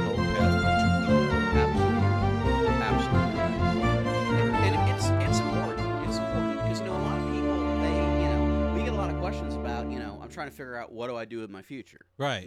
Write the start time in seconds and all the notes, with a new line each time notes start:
Already playing: F2 A#4 A#5
0.07 A3
0.16 F1 F2 C4 C5 C6
0.31 A3
0.40 F1 F2 A3 C4 A4 F5 F6
0.53 A3
0.62 F1 F2 C4
0.75 A3
0.85 F1 F2 C4
0.96 A3
1.07 D2 A3 D4 F#4 C5 C6
1.19 F#3
1.30 D2 A3 A#4 A#5
1.42 F#3
1.52 D2 A3 A4 A5
1.65 F#3
1.75 G1 G2 G3 A#3 D4 G4 G5
1.87 A#3
1.98 G1 G2 G3 F4 F5
2.10 A#3
2.20 G1 G2 G3 G4 G5
2.33 A#3
2.43 C2 C3 A#3 C4 E4 A#4 A#5
2.57 C4
2.66 C2 C3 A#3 A4 A5
2.79 C4
2.89 C2 C3 A#3 G4 G5
3.01 C4
3.12 F1 F2 A3 C4 F4 F5
3.24 A3
3.34 F1 F2 C4 E4 E5
3.46 A3
3.58 F1 F2 C4 F4 F5
3.71 A3
3.81 A#1 A#2 A#3 D4 F4 D5 D6
3.95 A#3
4.04 A#1 A#2 D4 C5 C6
4.19 A#3
4.29 A#1 A#2 D4 A#4 A#5
4.43 A#3
4.52 G1 G2 A#3 D4 E4 A4 A5
4.67 D4
4.77 G1 G2 E4 G4 G5
4.93 D4
5.01 G1 G2 E4 E5
5.17 D4
5.26 A1 A2 A3 D4 F4 F5
5.30 F4
5.42 D4
5.52 A1 A2 F4 G4 G5
5.65 D4 A4 A5
5.77 A1 A2 F4 F5
5.94 D4
6.04 A1 A2 A3 C#4 E4 G4 E5
6.20 C#4
6.32 A1 A2 E4
6.49 C#4
6.60 A1 A2 E4
6.78 C#4
6.90 D2 D3 D4 F4 D5
6.99 A3
7.06 D4
7.12 F4
7.20 D5